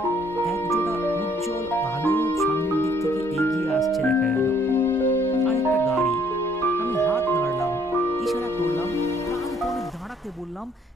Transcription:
0.03 2.03 F3 medium
0.03 2.03 D4 medium
0.03 0.68 F4 medium
0.03 4.00 A#4 medium
0.03 0.37 A#5 medium
0.36 1.71 A#4 medium
0.36 0.71 A#5 medium
0.69 1.36 F4 medium
0.69 1.67 D6 medium
1.03 2.04 D5 medium
1.38 2.05 F4 medium
1.71 2.05 F5 medium
1.71 2.05 A#5 medium
2.04 5.94 G3 medium
2.04 2.70 D#4 medium
2.04 4.02 D#4 medium
2.04 2.39 C6 medium
2.38 3.71 G4 medium
2.38 2.54 D6 medium
2.71 3.36 D#4 medium
2.71 3.40 D#6 medium
3.04 4.04 A#4 medium
3.38 4.04 D#4 medium
3.38 4.06 F6 medium
3.70 4.03 D#5 medium
4.03 4.68 C4 medium
4.03 7.89 D#4 medium
4.03 5.96 C5 medium
4.03 4.97 G6 medium
4.36 5.66 G4 medium
4.69 5.32 C4 medium
5.00 5.98 C5 medium
5.33 5.98 C4 medium
5.65 5.98 D#5 medium
5.65 5.99 A#5 medium
5.97 9.90 F3 medium
5.97 6.62 F4 medium
5.97 7.90 G#4 medium
5.97 6.64 C6 loud
6.31 7.60 G#4 medium
6.62 7.27 F4 medium
6.62 7.29 D6 medium
6.95 7.92 D#5 medium
7.27 7.91 F4 medium
7.27 7.94 C6 medium
7.60 7.93 F5 medium
7.92 9.90 D4 medium
7.92 8.58 F4 medium
7.92 9.90 A#4 medium
7.92 9.23 D6 medium
8.26 9.61 A#4 medium
8.59 9.26 F4 medium
8.93 9.90 D4 medium
9.27 9.90 F4 medium
9.61 9.90 F5 medium
9.61 9.90 D#6 medium

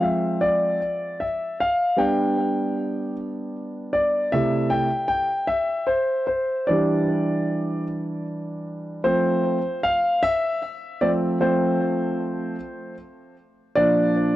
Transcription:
0.00 0.76 F3 soft
0.00 0.76 G#3 soft
0.00 0.77 C4 medium
0.00 0.43 E5 medium
0.41 1.22 D5 medium
1.20 1.57 E5 medium
1.60 2.00 F5 medium
1.96 4.29 G3 soft
1.96 4.30 B3 soft
1.96 4.30 D4 soft
1.96 3.12 G5 medium
3.93 4.35 D5 medium
4.32 4.86 C3 soft
4.32 4.87 A3 soft
4.32 4.87 E4 medium
4.32 4.74 E5 medium
4.70 5.07 G5 medium
5.08 5.47 G5 medium
5.47 5.91 E5 medium
5.87 6.26 C5 medium
6.27 6.70 C5 medium
6.67 9.01 E3 medium
6.67 9.02 G3 soft
6.67 9.02 D4 medium
6.67 7.83 D5 medium
9.04 9.57 F3 medium
9.04 9.57 A3 soft
9.04 9.58 C4 medium
9.04 9.79 C5 medium
9.83 10.20 F5 medium
10.23 11.04 E5 loud
11.01 11.37 F3 soft
11.01 11.37 A3 soft
11.01 11.37 C4 medium
11.01 11.10 D5 medium
11.40 12.54 F3 medium
11.40 12.55 A3 medium
11.40 12.55 C4 medium
11.40 12.94 C5 medium
13.75 14.36 A#2 medium
13.75 14.36 F3 medium
13.75 14.36 D4 medium
13.75 14.36 D5 loud

